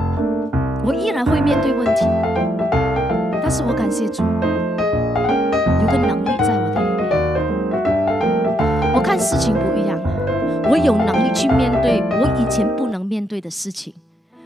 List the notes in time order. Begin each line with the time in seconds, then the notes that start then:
Already playing: F1 A5
0.17 A3 A#3 D4
0.53 C2
0.89 A#3 C4 E4
1.26 G1 G2
1.51 E4 C5
1.64 A#3 C4 E4
1.86 G4 E5
2.00 F2 A3
2.23 A4 F5
2.36 F3 G3 A3 E4 C5 G5
2.59 G4 E5
2.72 C2 A4 F5
2.96 A#4 G5
3.09 F3 G3 A3 E4 A4 F5
3.33 G4 D#5
3.46 C2
3.69 D#4 C5
3.82 A#3 C4 D4 D#4
4.18 F2 A3
4.42 D#4 C5
4.55 F3 A3 D#4
4.78 G#4 D#5
4.93 A#1
5.16 G#4 F5
5.24 F#5
5.28 G#3 A#3 C#4 A#4 G5
5.52 G4 D#5
5.66 F1 F2
5.88 G#4 F5
6.02 G#3 A#3 C#4 A#4 G5
6.26 C5 G#5
6.39 G#2 A#4 F#5
6.76 F#3 G#3 A#3 C4 G#4 F5
6.98 F#4 D#5
7.11 D#2 F#4 D5
7.35 D#4 C5
7.49 F#3 G#3 A#3 C4
7.71 F#4 E5
7.85 G2 G3 G4 E5
8.07 A4 F5
8.21 F3 G3 A3 A#3 C4 A#4 G5
8.45 G4 E5
8.59 D2 A4 F5
8.82 A#4 G5
8.94 F3 G3 A3 A#3 C4 A4 F5
9.19 G4 E5
9.32 C2 E3
9.46 B4
9.55 E4 C5
9.68 E3 A#3 C4 D4
10.04 G1
10.18 B4
10.27 E4 C5
10.41 E3 A#3 C4 D4
10.64 G4 E5
10.77 F2
10.99 A4 F5
11.14 F3 G3 A3 E4 C5 G5
11.37 G4 E5
11.49 C2 A4 F5
11.73 G4 E5
11.87 F3 G3 A3 E4 F4 D5
12.11 G4 D#5
12.24 C2
12.47 G4 D#5
12.60 A#3 C4 D#4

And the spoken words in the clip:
我依然会面对问题。但是我感谢主，有个能力在我的里面。我看事情不一样了，我有能力去面对我以前不能面对的事情，